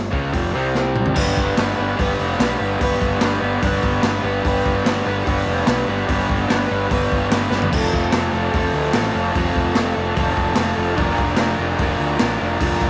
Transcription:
Already playing: G1
0.11 C#2 C#3 G#3 C#4, kick
0.33 F1 F2 C3 F3, kick, open hi-hat
0.53 C2 C3 G3 C4
0.75 snare
0.96 mid tom
1.06 floor tom
1.15 G1 G3 B3 D4, kick, crash
1.19 B4
1.37 G1, kick
1.55 G1 G3 B3 D4, snare, open hi-hat
1.60 B4
1.76 G1 B3 B4
1.82 D4
1.96 G1 G3 B3 D4, kick, open hi-hat
2.01 B4
2.20 F1
2.38 B1 G3 B3 D4, snare, open hi-hat
2.43 B4
2.59 G1 B3 B4
2.64 D4
2.79 G1 G3 B3 D4, kick, open hi-hat
2.83 B4
3.01 G1, kick
3.20 G1 G3 B3 D4, snare, open hi-hat
3.25 B4
3.40 G1 B3 B4
3.44 D4
3.62 G1 G3 B3 D4, kick, open hi-hat
3.67 B4
3.83 G1, kick
4.03 G1 G3 B3 D4, snare, open hi-hat
4.08 B4
4.23 G1 B3 B4
4.28 D4
4.43 G1 G3 B3 D4, kick, open hi-hat
4.48 B4
4.66 G1, kick
4.83 G1 G3 D4, snare, open hi-hat
4.88 B3 B4
5.05 G1 B3 B4
5.10 D4
5.24 G1 G3 B3 D4, kick, open hi-hat
5.28 B4
5.46 F1
5.65 B1 G3 B3 D4, snare, open hi-hat
5.70 B4
5.85 G1 B3 B4
5.91 D4
6.06 G1 G3 B3 D4, kick, open hi-hat
6.10 B4
6.29 G1, kick
6.47 G1 G3 B3 D4, snare
6.51 B4, open hi-hat
6.67 B3 B4
6.71 G1 D4
6.88 G1 G3 B3 D4, kick, open hi-hat
6.93 B4
7.12 G1, kick
7.29 G1 G3 B3 D4, snare, open hi-hat
7.35 B4
7.49 G1 B3 B4, snare
7.55 D4
7.62 floor tom
7.70 F1 F3 A3 C4 F4, kick, crash
7.76 A4
7.93 F1, kick
8.12 F1 A3 C4 F4, snare, open hi-hat
8.17 A4
8.31 F1 F4 A4
8.37 C4
8.52 F1 F3 A3 C4 F4, kick, open hi-hat
8.57 A4
8.74 D2
8.93 A1 A3 C4, snare, open hi-hat
8.97 F4 A4
9.12 F1 F4 A4
9.17 C4
9.32 F1 F3 A3 C4 F4, kick, open hi-hat
9.37 A4
9.56 F1, kick
9.73 F1 A3 C4 F4, snare, open hi-hat
9.77 A4
9.93 F1 F4 A4
9.98 C4
10.14 F1 F3 A3 C4 F4, kick, open hi-hat
10.19 A4
10.37 F1, kick
10.56 F1 A3 C4 F4, snare, open hi-hat
10.60 A4
10.76 F1 F4 A4
10.80 C4
10.94 F1 D3 F3 D4 F4, kick, open hi-hat
11.00 A#4
11.18 F1, kick
11.37 F1 D3 D4 F4, snare, open hi-hat
11.42 A#4
11.57 F1 F4 A#4
11.62 D4
11.78 F1 D3 F3 D4, kick, open hi-hat
11.82 F4 A#4
12.00 D2
12.18 A1 D3 D4, snare, open hi-hat
12.22 F4 A#4
12.39 F1 F4 A#4
12.43 D4
12.59 F1 D3 F3 D4, kick, open hi-hat
12.63 F4 A#4
12.81 F1, kick

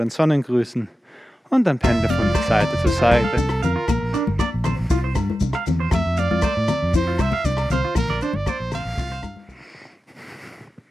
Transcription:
1.84 F1 A3 F4 E5, kick, cross-stick, low agogo, maracas
1.98 F1
2.09 C4 D5 F5, closed hi-hat, maracas
2.22 F1 F4, high conga
2.35 A3 C5, kick, cross-stick, low agogo, maracas
2.48 A1
2.60 C4, cross-stick, closed hi-hat, low conga, low agogo, maracas
2.74 F1
2.86 E4 C5, kick, maracas
2.99 F4
3.11 C2 A4 C5, kick, cross-stick, closed hi-hat, high conga, low agogo
3.24 F5, high conga
3.37 C2 D4, kick, maracas
3.49 cross-stick, low agogo
3.62 F2 C4 A#4 F5, closed hi-hat, low conga, maracas
3.76 F4
3.88 A#1 A#3, kick, cross-stick, low agogo, maracas
4.03 A#1
4.14 D4, closed hi-hat, maracas
4.27 G1, high conga
4.39 A#3 D5, kick, cross-stick, low agogo, maracas
4.54 A#1
4.64 C4 C5, cross-stick, closed hi-hat, low conga, low agogo, maracas
4.79 A#1
4.90 C2 E4 F4, kick, maracas
5.04 C5
5.15 G2, kick, cross-stick, closed hi-hat, high conga, low agogo, maracas
5.30 high conga
5.40 C2 D4, kick, maracas
5.53 F5, cross-stick, low agogo
5.66 E2 C4, closed hi-hat, low conga, maracas
5.80 C5
5.91 F2 A3 E5, muted clean electric guitar stroke, kick, cross-stick, low agogo, maracas
6.06 F2
6.17 C4 D5 F5, closed hi-hat, maracas
6.31 F2 F4, high conga
6.42 A3 C5, kick, cross-stick, low agogo, maracas
6.57 A2
6.68 C4, cross-stick, closed hi-hat, low conga, low agogo, maracas
6.83 F2
6.94 E4 C5, kick, maracas
7.08 F4
7.18 C2 C5 E5, kick, cross-stick, closed hi-hat, high conga, low agogo, maracas
7.32 F5, high conga
7.44 C2 D4 D5, kick, maracas
7.57 cross-stick, low agogo
7.70 C2 C4 C5 F5, closed hi-hat, low conga, maracas
7.85 F4
7.95 A#1 A#3 A#4, kick, cross-stick, low agogo, maracas
8.08 A#1 D5, low conga
8.21 D4 C5, closed hi-hat, maracas
8.33 G1 D5, high conga
8.46 A#3 C5 D5, kick, cross-stick, low agogo, maracas
8.60 A#1
8.71 C4 C5 F5, cross-stick, closed hi-hat, low conga, low agogo, maracas
8.85 A#1
8.98 C2 E4 F4, kick, maracas
9.12 C5
9.23 G2, kick, cross-stick, closed hi-hat, high conga, low agogo, maracas
9.36 high conga
9.49 C2 D4, kick, maracas
9.61 F5, cross-stick, low agogo
9.74 G2 C4, closed hi-hat, low conga, maracas
9.88 C5

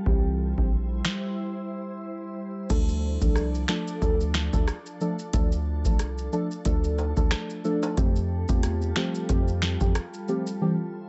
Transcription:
Already playing: G3
0.06 C2 E3 G3 C4 E4 G4 C5, kick
0.58 A#1 E3 G3 C4 G4, kick
1.05 finger snap, snare
2.70 D2 F3 A3 D4 A4, kick, crash, maracas
2.89 maracas
3.21 C2 F3 A3 D4 A4, kick, maracas
3.36 cross-stick, maracas
3.55 maracas
3.68 F3 A3 D4 A4, finger snap, snare, maracas
3.87 maracas
4.01 D2 F3 A3 D4 A4, kick, maracas
4.20 maracas
4.34 finger snap, snare, maracas
4.53 D2 F3 A3 D4 A4, kick, maracas
4.68 cross-stick, maracas
4.86 maracas
5.00 F3 A3 D4 A4, maracas
5.19 maracas
5.33 D2 F3 A3 D4 A4, kick, closed hi-hat, maracas
5.52 maracas
5.85 C2 F3 A3 D4 A4, kick, maracas
5.99 cross-stick, closed hi-hat, maracas
6.18 maracas
6.32 F3 A3 D4 A4, maracas
6.51 maracas
6.65 D2 F3 A3 D4 A4, kick, closed hi-hat, maracas
6.84 maracas
6.98 high timbale, maracas
7.17 D2 F3 A3 D4 A4, kick, maracas
7.31 finger snap, cross-stick, snare, closed hi-hat, maracas
7.50 maracas
7.64 F3 A3 D4 A4, maracas
7.83 high timbale, maracas
7.97 F2 F3 G3 A3 C4 F4 G4, kick, closed hi-hat, maracas
8.16 maracas
8.49 E2 A3 C4 F4 G4, kick, maracas
8.63 cross-stick, closed hi-hat, maracas
8.82 maracas
8.96 F3 A3 C4 G4, finger snap, snare, maracas
9.15 maracas
9.29 F2 F3 A3 C4 G4, kick, closed hi-hat, maracas
9.48 maracas
9.62 finger snap, snare, maracas
9.81 F2 F3 A3 C4 G4, kick, maracas
9.95 cross-stick, closed hi-hat, maracas
10.14 maracas
10.28 F3 A3 C4 G4, maracas
10.47 maracas
10.61 E3 G3 C4 E4 G4 C5

